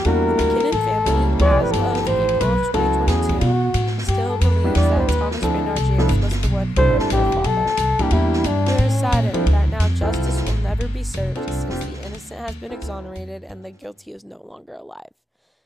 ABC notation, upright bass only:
X:1
M:4/4
L:1/8
Q:"Swing" 1/4=179
K:Ddor
V:1 name="Upright bass" clef=bass
E,,2 D,, z A,,,2 ^C,,2 | (3D,, C,, A,,, G,,,2 A,,,2 B,,, z | ^C,,2 E,,2 B,,2 A,,2 | G,,2 F,,2 E,,2 _E,,2 |
D,,2 C,,2 G,,,2 B,,,2 | (3C,, A,,, G,,, (3A,,, G,,, E,,, B,,, z C,, z | E,,2 G,,2 A,,2 _B,, z | D,,2 F,,2 C,,2 A,,,2 |
G,,,2 F,,, z (3C,, G,,, F,,, _D,,2 | D,,2 _E,, z D,,2 F,,2 | G,,2 (3A,, G,, F,, B,,2 C,2 |]